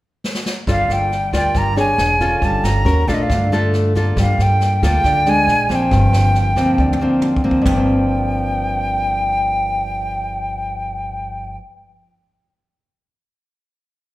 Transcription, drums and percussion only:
0.24 snare
0.35 snare
0.46 snare
0.67 kick, cross-stick, snare
0.89 snare
1.12 snare
1.33 kick, cross-stick, snare
1.55 kick, snare
1.77 snare
1.98 cross-stick, snare
2.20 kick, snare
2.41 kick, snare
2.64 cross-stick, snare
2.87 snare
3.08 kick, snare
3.30 kick, cross-stick, snare
3.52 snare
3.73 snare
3.95 kick, snare
4.17 kick, cross-stick, snare
4.39 snare
4.61 snare
4.83 kick, cross-stick, snare
5.04 kick, snare
5.26 snare
5.48 cross-stick, snare
5.70 kick, snare
5.91 kick, snare
6.13 cross-stick, snare
6.35 snare
6.56 kick, snare
6.78 kick
6.93 high tom
7.22 mid tom
7.36 kick
7.51 kick
7.66 kick, floor tom, splash

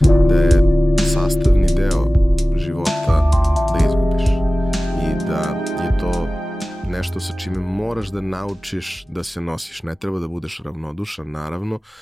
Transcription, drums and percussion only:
0.04 kick, closed hi-hat
0.51 kick, closed hi-hat
0.98 snare, closed hi-hat
1.44 kick, closed hi-hat
1.68 closed hi-hat
1.91 closed hi-hat
2.15 kick
2.38 closed hi-hat
2.85 snare, closed hi-hat
3.08 kick
3.32 kick, closed hi-hat, open hi-hat
3.44 closed hi-hat
3.56 closed hi-hat
3.68 closed hi-hat
3.79 kick, closed hi-hat
4.26 kick, closed hi-hat
4.73 snare, closed hi-hat
5.20 closed hi-hat
5.43 closed hi-hat
5.67 closed hi-hat
5.90 kick
6.13 closed hi-hat
6.60 snare, closed hi-hat
6.83 kick
7.07 closed hi-hat, open hi-hat
7.19 closed hi-hat
7.31 closed hi-hat
7.43 closed hi-hat
7.54 kick, closed hi-hat
8.01 kick, closed hi-hat
8.48 snare, closed hi-hat
8.95 kick, closed hi-hat
9.07 closed hi-hat
9.19 snare, closed hi-hat
9.30 closed hi-hat

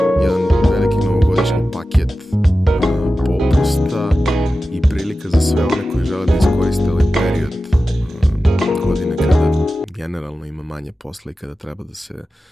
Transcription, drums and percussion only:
0.28 open hi-hat
0.50 kick
0.64 kick, closed hi-hat
1.01 closed hi-hat
1.22 kick
1.36 cross-stick, closed hi-hat
1.73 closed hi-hat
1.94 kick
2.09 closed hi-hat
2.44 kick, closed hi-hat
2.67 kick
2.82 cross-stick, closed hi-hat
3.17 closed hi-hat
3.53 kick, closed hi-hat, maracas
3.74 maracas
3.89 closed hi-hat, maracas
4.11 kick, maracas
4.25 finger snap, cross-stick, closed hi-hat, maracas
4.46 maracas
4.62 closed hi-hat
4.83 kick, maracas
4.98 closed hi-hat, maracas
5.20 maracas
5.33 kick, closed hi-hat
5.56 maracas
5.70 finger snap, cross-stick, closed hi-hat, maracas
5.91 maracas
6.06 open hi-hat, maracas
6.28 kick, maracas
6.42 kick, closed hi-hat, maracas
6.63 maracas
6.78 closed hi-hat, maracas
7.00 kick, maracas
7.14 finger snap, cross-stick, closed hi-hat, maracas
7.35 maracas
7.51 closed hi-hat
7.73 kick, maracas
7.87 closed hi-hat, maracas
8.09 maracas
8.23 kick, closed hi-hat
8.45 kick, maracas
8.59 finger snap, cross-stick, closed hi-hat, maracas
8.81 maracas
8.95 closed hi-hat, maracas
9.17 maracas
9.31 kick, closed hi-hat, maracas
9.53 maracas
9.68 closed hi-hat, maracas

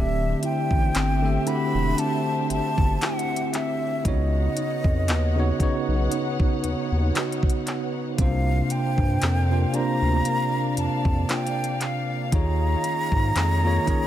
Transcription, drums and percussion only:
0.43 closed hi-hat
0.71 kick
0.95 clap, closed hi-hat
1.47 closed hi-hat
1.98 closed hi-hat
2.50 closed hi-hat
2.78 kick
3.02 clap, closed hi-hat
3.19 closed hi-hat
3.36 closed hi-hat
3.54 clap, closed hi-hat
4.05 kick, closed hi-hat
4.57 closed hi-hat
4.84 kick
5.08 clap, closed hi-hat
5.60 kick, closed hi-hat
6.12 closed hi-hat
6.40 kick
6.64 closed hi-hat
7.15 clap, closed hi-hat
7.32 closed hi-hat
7.43 kick
7.50 closed hi-hat
7.67 clap, closed hi-hat
8.18 kick, closed hi-hat
8.70 closed hi-hat
8.98 kick
9.22 clap, closed hi-hat
9.74 closed hi-hat
10.25 closed hi-hat
10.77 closed hi-hat
11.05 kick
11.29 clap, closed hi-hat
11.47 closed hi-hat
11.64 closed hi-hat
11.81 clap, closed hi-hat
12.32 kick, closed hi-hat
12.84 closed hi-hat
13.12 kick
13.36 clap, closed hi-hat
13.87 kick, closed hi-hat

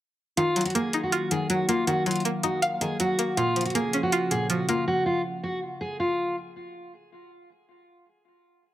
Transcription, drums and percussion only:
0.37 closed hi-hat
0.56 closed hi-hat
0.61 closed hi-hat
0.66 closed hi-hat
0.70 closed hi-hat
0.75 closed hi-hat
0.93 closed hi-hat
1.12 closed hi-hat
1.31 closed hi-hat
1.50 closed hi-hat
1.69 closed hi-hat
1.87 closed hi-hat
2.06 closed hi-hat
2.11 closed hi-hat
2.16 closed hi-hat
2.20 closed hi-hat
2.25 closed hi-hat
2.43 closed hi-hat
2.62 closed hi-hat
2.81 closed hi-hat
3.00 closed hi-hat
3.19 closed hi-hat
3.37 closed hi-hat
3.56 closed hi-hat
3.61 closed hi-hat
3.66 closed hi-hat
3.70 closed hi-hat
3.75 closed hi-hat
3.93 closed hi-hat
4.12 closed hi-hat
4.31 closed hi-hat
4.50 closed hi-hat
4.69 closed hi-hat

